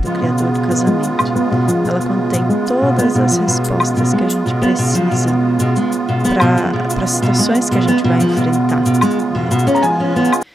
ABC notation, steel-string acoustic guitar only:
X:1
M:4/4
L:1/16
Q:1/4=92
K:Dbmix
V:1 name="Steel-string acoustic guitar" clef=bass
F, C,3 C, A, z C, C C, F, C,3 C, A, | z C, C C, F, C,3 C, A, z C, C C, F, C,- | C,2 C, A, z C, C C, F, C,3 C, A, z C, | C C, F, C,3 C, A, z C, C, D z D C z |]